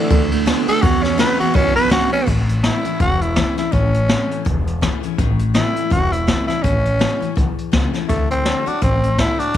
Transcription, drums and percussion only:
0.10 kick, ride
0.32 ride
0.47 snare, ride
0.68 ride
0.83 kick, ride
1.04 snare, ride
1.19 snare, ride
1.40 ride
1.55 kick, ride
1.77 ride
1.91 kick, snare, ride
2.13 ride
2.27 kick, crash
2.49 closed hi-hat
2.64 snare, closed hi-hat
2.85 closed hi-hat
3.00 kick, closed hi-hat
3.21 closed hi-hat
3.36 kick, snare, closed hi-hat
3.57 snare, closed hi-hat
3.73 kick, closed hi-hat
3.94 closed hi-hat
4.09 snare, closed hi-hat
4.31 closed hi-hat
4.46 kick, closed hi-hat
4.67 closed hi-hat
4.82 kick, snare, closed hi-hat
5.03 closed hi-hat
5.18 kick, closed hi-hat
5.39 closed hi-hat
5.55 snare, closed hi-hat
5.76 closed hi-hat
5.91 kick, closed hi-hat
6.13 closed hi-hat
6.28 kick, snare, closed hi-hat
6.49 snare, closed hi-hat
6.64 kick, closed hi-hat
6.85 closed hi-hat
7.01 snare, closed hi-hat
7.22 closed hi-hat
7.37 kick, closed hi-hat
7.58 closed hi-hat
7.73 kick, snare, closed hi-hat
7.94 snare, closed hi-hat
8.09 kick, closed hi-hat
8.31 closed hi-hat
8.45 snare, closed hi-hat
8.67 closed hi-hat
8.82 kick, closed hi-hat
9.03 closed hi-hat
9.18 kick, snare, closed hi-hat
9.40 closed hi-hat
9.54 closed hi-hat

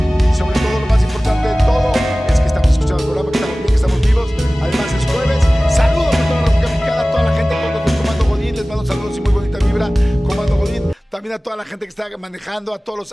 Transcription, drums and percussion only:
0.20 kick, closed hi-hat
0.55 snare, closed hi-hat
0.90 kick, open hi-hat
1.08 snare
1.25 closed hi-hat
1.60 kick, closed hi-hat
1.94 snare, closed hi-hat
2.29 kick, snare, closed hi-hat
2.64 kick, closed hi-hat
2.99 closed hi-hat
3.34 snare, closed hi-hat
3.68 kick, closed hi-hat
3.87 snare
4.03 kick, closed hi-hat
4.39 closed hi-hat
4.72 snare, closed hi-hat
5.08 snare, closed hi-hat
5.42 kick, closed hi-hat
5.77 kick, closed hi-hat
6.12 snare, closed hi-hat
6.47 kick, closed hi-hat
6.65 snare
7.87 snare
8.04 snare
8.21 kick, closed hi-hat
8.56 closed hi-hat
8.91 cross-stick, closed hi-hat
9.26 kick, closed hi-hat
9.60 kick, closed hi-hat
9.96 kick, closed hi-hat
10.30 cross-stick, closed hi-hat
10.48 kick
10.66 closed hi-hat

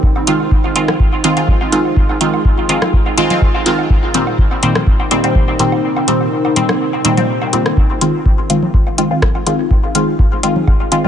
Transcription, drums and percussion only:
0.03 kick
0.16 low woodblock
0.27 closed hi-hat
0.40 low woodblock
0.51 kick
0.64 low woodblock
0.76 closed hi-hat
0.88 cross-stick, low conga, low woodblock
1.00 kick
1.13 low woodblock
1.24 closed hi-hat
1.37 closed hi-hat, low woodblock
1.48 kick, low conga
1.61 low woodblock
1.72 closed hi-hat
1.85 low woodblock
1.97 kick
2.09 low woodblock
2.21 closed hi-hat
2.34 low woodblock
2.45 kick
2.58 low woodblock
2.69 closed hi-hat
2.82 cross-stick, low conga, low woodblock
2.93 kick
3.06 low woodblock
3.18 closed hi-hat
3.30 closed hi-hat, low conga, low woodblock
3.42 kick
3.55 low woodblock
3.66 closed hi-hat
3.79 low woodblock
3.90 kick
4.03 low woodblock
4.14 closed hi-hat
4.27 low woodblock
4.39 kick
4.51 low woodblock
4.63 closed hi-hat
4.75 cross-stick, low conga, low woodblock
4.87 kick
5.00 low woodblock
5.11 closed hi-hat
5.24 closed hi-hat, low woodblock
5.35 kick, low conga
5.48 low woodblock
5.59 closed hi-hat
5.72 low woodblock
5.97 low woodblock
6.08 closed hi-hat
6.21 low woodblock
6.45 low woodblock
6.56 closed hi-hat
6.69 cross-stick, low conga, low woodblock
6.93 low woodblock
7.05 closed hi-hat
7.17 closed hi-hat, low conga, low woodblock
7.42 low woodblock
7.53 closed hi-hat
7.66 cross-stick, low woodblock
7.77 kick
8.01 closed hi-hat
8.26 kick
8.50 closed hi-hat
8.63 low conga
8.74 kick
8.87 low woodblock
8.98 closed hi-hat
9.22 kick, cross-stick, low conga
9.35 low woodblock
9.47 closed hi-hat
9.71 kick
9.95 closed hi-hat, low woodblock
10.19 kick
10.43 closed hi-hat
10.56 low conga
10.68 kick, low woodblock
10.92 closed hi-hat
11.04 low conga

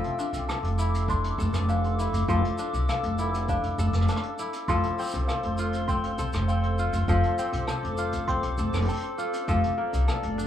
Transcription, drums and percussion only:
0.04 closed hi-hat
0.19 shaker
0.34 closed hi-hat, shaker
0.49 cross-stick, shaker
0.64 closed hi-hat
0.79 shaker
0.94 closed hi-hat, shaker
1.08 kick, shaker
1.24 closed hi-hat
1.38 kick, shaker
1.54 cross-stick, closed hi-hat, shaker
1.69 shaker
1.84 closed hi-hat
2.00 shaker
2.14 closed hi-hat, shaker
2.28 kick, shaker
2.45 closed hi-hat
2.58 shaker
2.74 shaker
2.89 cross-stick, closed hi-hat, shaker
3.03 closed hi-hat
3.18 shaker
3.34 closed hi-hat, shaker
3.48 kick, shaker
3.63 closed hi-hat
3.79 shaker
3.94 cross-stick, shaker
4.01 cross-stick
4.08 cross-stick, closed hi-hat, shaker
4.16 cross-stick
4.23 closed hi-hat
4.39 shaker
4.53 closed hi-hat, shaker
4.68 kick, shaker
4.83 closed hi-hat
4.99 shaker
5.01 shaker
5.03 shaker
5.06 shaker
5.08 shaker
5.11 closed hi-hat, shaker
5.14 shaker
5.29 cross-stick, shaker
5.43 closed hi-hat
5.58 shaker
5.73 closed hi-hat, shaker
5.88 kick, shaker
6.03 closed hi-hat
6.18 kick, shaker
6.33 cross-stick, closed hi-hat, shaker
6.49 shaker
6.63 closed hi-hat
6.78 shaker
6.93 closed hi-hat, shaker
7.08 kick, shaker
7.23 closed hi-hat
7.39 shaker
7.53 closed hi-hat
7.67 cross-stick, shaker
7.84 closed hi-hat
7.98 shaker
8.12 kick, closed hi-hat, shaker
8.28 kick, shaker
8.43 closed hi-hat
8.58 shaker
8.74 cross-stick, closed hi-hat, shaker
8.78 closed hi-hat
8.82 closed hi-hat
8.85 closed hi-hat, shaker
8.89 closed hi-hat
8.93 closed hi-hat
8.95 closed hi-hat
9.01 closed hi-hat
9.19 shaker
9.33 closed hi-hat, shaker
9.48 kick, shaker
9.64 closed hi-hat
9.93 closed hi-hat, shaker
10.08 cross-stick, shaker
10.23 closed hi-hat
10.39 shaker

